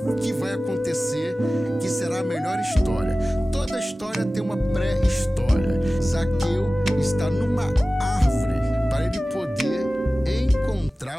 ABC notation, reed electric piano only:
X:1
M:6/8
L:1/8
Q:3/8=44
K:Ador
V:1 name="Reed electric piano"
[A,,B,CDA]2 z [A,,B,CDE]2 z | [G,B,DF]2 z [B,,F,G,DE]2 z | [F,G,B,DE]2 z [G,B,DA]2 z | [B,CDG]2 z [A,CDFG]2 z |]